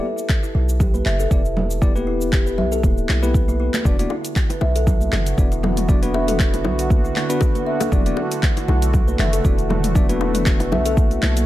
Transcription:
0.18 shaker
0.29 kick, clap, shaker
0.43 E4, shaker
0.55 B1 E4
0.69 shaker
0.80 G4, kick, low conga, shaker
0.94 B4, high conga, shaker
1.06 F#1 E5, clap
1.19 A4, shaker
1.31 E1 B3 E4 G4 D5, kick, shaker
1.45 shaker
1.57 high conga, low conga
1.71 shaker
1.82 B3 E4 G4 D5, kick, low conga, shaker
1.95 B3 E4 G4 B4, high conga, shaker
2.07 E4
2.21 shaker
2.32 G4, kick, clap, shaker
2.46 B4, shaker
2.58 B1 E5, low conga
2.72 A4, shaker
2.83 D1 E4, kick, high conga, shaker
2.98 shaker
3.09 B1, clap, high conga
3.23 B3 E4 G4 B4, high conga, shaker
3.34 kick, shaker
3.48 E4, high conga, shaker
3.60 E4
3.74 clap, high conga, shaker
3.85 E1 D3 B3 D4 F#4 D5, kick, low conga, shaker
3.99 B3 D4 E4 F#4 D5, closed hi-hat, high conga, shaker
4.10 E4, high bongo
4.25 closed hi-hat, shaker
4.36 F#4, kick, clap, shaker
4.50 B4, closed hi-hat, low bongo, shaker
4.61 B1 E5, high bongo, low bongo
4.76 A4, closed hi-hat, shaker
4.87 E4, kick, low conga, shaker
5.01 high conga, shaker
5.13 F#1, clap, mid tom, high bongo
5.26 closed hi-hat, shaker
5.38 E1 B3 D4 F#4 D5, kick, shaker
5.52 E4, closed hi-hat, shaker
5.63 E4, mid tom, high bongo, high conga, low conga
5.77 closed hi-hat, mid tom, shaker
5.89 B3 D4 F#4 D5, kick, low conga, shaker
6.02 B3 D4 F#4 B4, closed hi-hat, high conga, shaker
6.14 E5, high bongo
6.28 A4, closed hi-hat, mid tom, shaker
6.39 E4, kick, clap, mid tom, shaker
6.54 closed hi-hat, low bongo, shaker
6.64 B1, high bongo, low bongo, low conga
6.79 closed hi-hat, shaker
6.90 kick, high conga, shaker
7.04 E4, shaker
7.16 E4, clap, low bongo, high conga
7.30 B3 D4 F#4 B4, closed hi-hat, shaker
7.41 F#4, kick, high bongo, shaker
7.55 B4, closed hi-hat, high conga, shaker
7.66 E5
7.80 A4, closed hi-hat, high bongo, high conga, shaker
7.92 E1 A3 B3 D4 E4 F#4 D5, kick, low conga, shaker
8.06 B3 D4 F#4 D5, closed hi-hat, high conga, shaker
8.17 high bongo
8.32 closed hi-hat, shaker
8.43 kick, clap, shaker
8.57 E4, closed hi-hat, low bongo, shaker
8.68 B1 E4, high bongo, low bongo
8.82 closed hi-hat, shaker
8.93 F#4, kick, low conga, shaker
9.08 B4, high conga, shaker
9.19 F#1 E5, clap, mid tom, high bongo
9.33 A4, closed hi-hat, shaker
9.45 E1 B3 D4 E4 F#4 D5, kick, shaker
9.59 closed hi-hat, shaker
9.69 mid tom, high bongo, high conga, low conga
9.84 closed hi-hat, mid tom, shaker
9.95 B3 D4 F#4 D5, kick, low conga, shaker
10.09 B3 D4 E4 F#4 B4, closed hi-hat, high conga, shaker
10.21 E4, high bongo
10.35 closed hi-hat, mid tom, shaker
10.46 F#4, kick, clap, mid tom, shaker
10.60 B4, closed hi-hat, low bongo, shaker
10.72 B1 E5, high bongo, low bongo, low conga
10.86 A4, closed hi-hat, shaker
10.97 E4, kick, high conga, shaker
11.11 closed hi-hat, shaker
11.23 B1, clap, low bongo, high conga
11.37 closed hi-hat, high conga, shaker

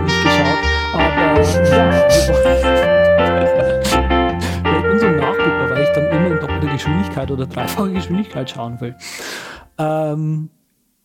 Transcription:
Already playing: F2 G4
0.08 A#4
0.25 D4 G4 A#4 D5
0.44 A#4
0.62 D2 A#4
0.99 D2 D4 G4 A#4
1.17 D4 G4 A#4
1.36 F2 A4
1.54 C5
1.71 C4 F4 A4
1.90 D5
2.09 C2 D5
2.28 C5
2.45 C2 C4 F4 C5
2.63 C4 F4 A4 C5
2.82 F2 D5
3.18 C4 F4 A4 C5
3.56 C2
3.91 C2 C4 F4 A4
4.10 C4 F4 A4
4.29 F2
4.65 D4 G4 A4 A#4
4.84 A#4
5.02 F2 D4 G4 A4
5.21 D4 G4 A#4 C5
5.39 F2 D4 G4 A#4
5.75 F2 D5
5.94 D5
6.11 D4 G4 A#4 C5
6.30 A#4
6.48 F2 D4 G4 A#4
6.66 D4 G4 A4
6.85 F2 D4 G4 A#4
7.22 F2
7.59 C4 F4 G4 A4
7.77 A4
7.95 F2 C4 F4 A4
8.13 C4 F4 A4
8.32 F2 C4 F4 A4 C5
8.51 F5
8.69 F2
9.05 C4 F4 A4
9.42 F2 C4 F4 A4
9.60 C4 F4 A4 C5
9.78 F2 C4 F4 A4 A5

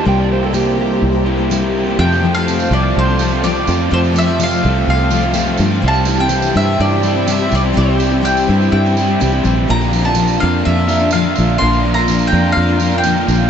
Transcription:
Already playing: G5
0.02 C2 C3 G3 E4 A#4 C5
0.07 A#3 E4 G4 G5
0.20 D5
0.33 C5
0.42 A#3 E4 G4 A4
0.52 C3 G3 A#3 E4 G4, tambourine
0.57 G4
0.77 G3 A#3 E4 G4
0.81 G4
1.02 C2
1.12 A#3 E4 G4
1.25 C3 G3 A#3 E4 G4
1.37 A#3 E4 G4
1.50 C3 G3 A#3 E4 G4, tambourine
1.62 A#3 E4 G4
1.86 A#3 E4 G4
1.96 F2 F4 A4 C5 G5 A5
2.01 F2 C3 F3 A3 C4 A4
2.12 tambourine
2.22 F3 A3 C4 F4 A4
2.35 F3 A3 C4 A4 F5, tambourine
2.48 F2 C3 F3 A3 C4 A4, tambourine
2.60 tambourine
2.71 C2 F3 A3 C4 F4 A4 D5, tambourine
2.97 C2 C5
3.08 F3 A3 C4 A4
3.18 F3 A3 C4 F4, tambourine
3.22 A4
3.31 F3 A3 C4 A4, tambourine
3.44 F2 C3 F3 A3 C4 F4 A4 D5, tambourine
3.55 F3 A3 C4 A4, tambourine
3.66 F2 F3 A3 C4 F4 A4, tambourine
3.90 F2 C3 F3 A3 C4 F4 A4 C5 G5
4.04 tambourine
4.13 F3 A3 C4 F4 A4, tambourine
4.18 E5
4.27 F3 A3 C4 A4
4.38 F2 C3 F3 A3 C4 A4, tambourine
4.43 F5
4.51 tambourine
4.61 C2 F3 A3 F4, tambourine
4.65 C4 A4
4.88 C2 F5
5.00 F3 A3 C4 A4
5.10 F3 A3 C4 F4 A4, tambourine
5.23 F3 A3 C4 A4, tambourine
5.34 F2 C3 F3 A3 C4 F4 A4, tambourine
5.47 F3 A3 C4 A4, tambourine
5.57 G2 F3 A3 C4 F4 A4, tambourine
5.71 F3 A3 C4 A4
5.80 C2 C3 E3 G3 C4 E4 G4
5.88 A5
5.94 tambourine
6.05 G3 C4 E4, tambourine
6.09 G4
6.17 C4 E4 G4 G5, tambourine
6.28 C3 G3 C4 E4 G4, tambourine
6.42 tambourine
6.55 G2 G3 C4 E4 G4 E5, tambourine
6.80 G2 D5
6.91 C4 E4 G4
7.03 G3 C4 E4 G4, tambourine
7.14 C4 E4 G4
7.27 C3 E3 G3 C4 E4 G4 E5, tambourine
7.39 C4 E4 G4, tambourine
7.49 C2 G3 C4 E4 G4, tambourine
7.54 G3 D5
7.61 C4 E4 G4
7.73 C3 G3 C4 E4 G4, tambourine
7.77 C2 E3 G3 C4 E4 C5
7.98 G3 C4 E4 G4, tambourine
8.03 G3
8.09 C4 E4 G4
8.21 C3 G3 C4 E4 G4 G5, tambourine
8.37 tambourine
8.47 G2 G3 C4 E4 G4, tambourine
8.52 G3
8.62 tambourine
8.72 G2 G5
8.85 C4 E4 G4, tambourine
8.96 G3 C4 E4 G4, tambourine
9.08 C4 E4 G4
9.20 C2 C3 E3 G3 C4 E4 G4, tambourine
9.30 C4 E4 G4
9.43 A#1 G3 C4 E4 G4, tambourine
9.48 G3
9.55 C4 E4 G4
9.65 A#2 F3 A#3 F4 A#4 D5
9.69 A#1 D3 D4 F4 A#5
9.81 tambourine
9.92 F3 A#3 D4 F4, tambourine
10.05 A#3 D4 F4 A5, tambourine
10.14 A#2 F3 A#3 D4 F4, tambourine
10.27 tambourine
10.39 F2 F3 A#3 D4 F4 F5, tambourine
10.65 F2 E5
10.77 A#3 D4 F4
10.89 F3 A#3 D4 F4, tambourine
11.00 A#3 D4 F4, tambourine
11.11 A#2 D3 F3 A#3 D4 F5, tambourine
11.15 F4
11.23 A#3 D4 F4, tambourine
11.36 A#1 F3 A#3 D4 F4, tambourine
11.40 F4
11.58 A#1 A#2 D3 F3 A#3 D4 F4 A#5 C6
11.73 tambourine
11.85 F3 A#3 D4 F4
11.94 A#3 D4 F4 A#5, tambourine
12.08 A#2 F3 A#3 D4 F4, tambourine
12.19 tambourine
12.27 G5
12.32 F2 F3 A#3 D4 F4, tambourine
12.52 F5
12.57 F2
12.67 A#3 D4 F4
12.78 F3 A#3 D4 F4, tambourine
12.82 F4
12.92 A#3 D4 F4, tambourine
12.98 G5
13.04 A#2 D3 F3 A#3 D4 F4, tambourine
13.16 A#3 D4 F4, tambourine
13.28 A#1 F3 A#3 D4 F4, tambourine
13.41 A#3 D4 F4

